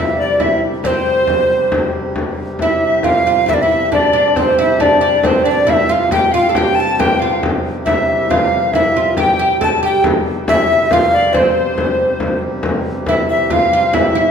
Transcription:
Already playing: C3 G3 E4 E5
0.17 D5, frame drum
0.39 E4 E5, frame drum
0.62 frame drum
0.83 C4 C5 D5, frame drum
1.27 frame drum
1.72 frame drum
1.94 frame drum
2.16 C3 G3, frame drum
2.59 E4 E5, frame drum
2.81 E5, frame drum
3.03 F4 F5 G5, frame drum
3.10 F5
3.27 F4
3.46 E4 F4 E5, frame drum
3.54 D5
3.62 E4 E5
3.92 D4 D5, frame drum
4.13 D4, frame drum
4.36 C4 C5, frame drum
4.59 E4 E5
4.80 D4 D5, frame drum
5.01 D4 D5
5.23 C4 C5, frame drum
5.44 D4 D5, frame drum
5.49 D5
5.67 E4 E5 F5, frame drum
5.73 E5
5.88 F4 F5
6.11 G4 G5, frame drum
6.32 F4 F5, frame drum
6.49 A4
6.55 G4 G5, frame drum
6.75 A5, frame drum
6.80 A5
6.98 G4 G5, frame drum
7.19 F4 F5
7.43 C3 G3, frame drum
7.85 E4 E5, frame drum
8.08 E5 F5, frame drum
8.30 F4 F5, frame drum
8.73 E4 E5, frame drum
8.97 F4
9.17 G4 G5, frame drum
9.39 G4, frame drum
9.61 A4 A5, frame drum
9.83 G4 G5
10.04 frame drum
10.48 E4 E5, frame drum
10.70 frame drum
10.91 F4 F5, frame drum
11.13 D5
11.33 C4 C5 D5, frame drum
11.39 C5
11.78 frame drum
12.20 frame drum
12.42 frame drum
12.63 C3 G3, frame drum
13.06 E4 E5, frame drum
13.28 E5, frame drum
13.50 F4 F5, frame drum
13.73 F4
13.93 E4 E5, frame drum
14.02 F5
14.07 E5
14.15 E4

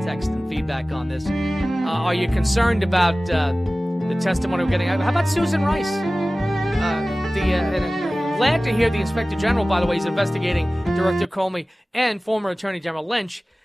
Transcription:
Already playing: A2 D3 F#3 F#4 A4
0.22 D2 F#4
0.55 D#2 D#3
0.91 D#4
1.25 D#2 G3 D4 G4
1.60 D#3 C4 D#4
1.88 A3
1.93 A#2 A#3 G4
2.28 C2 A3 D#4
2.46 G3
2.62 F2 F3
2.97 F3 A4
3.31 F2 C4 A4
3.66 F3 A4
4.00 C3 A3 A4
4.28 B3
4.33 D2 C4 A4
4.67 G2 G3 A#3 D4 G4 A#4 D5 A#5
4.71 A#4
4.84 C4
5.01 D4
5.18 D#4
5.36 G2 G3 D4 F4
5.54 G4
5.70 G3 D4 G4
6.03 D3 D4 F4
6.38 A1 D4 G4
6.72 D2 D3 F#4 A4 D5 A5
6.90 G4
7.07 D4 F#4
7.24 A4
7.42 D2 F#3 D4 F#4
7.58 G4
7.75 D3 D4 F#4
8.10 D4 A4
8.44 A#1 A#3 F#4
8.79 D#2 D#3 G4 A#4 D#5 A#5
8.97 A3
9.14 A#3 D#4
9.31 G3
9.48 D#2 G3 G4
9.83 D#3 D#4
10.18 A#2 G4
10.51 D#2 D#4
10.85 F2 F3 F4 A4 C5 A5
11.20 C4

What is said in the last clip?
text and feedback on this. Uh, are you concerned about uh, the testimony we're getting? How about Susan Rice? Uh, the uh, and uh, glad to hear the inspector general. By the way, is investigating Director Comey and former Attorney General Lynch.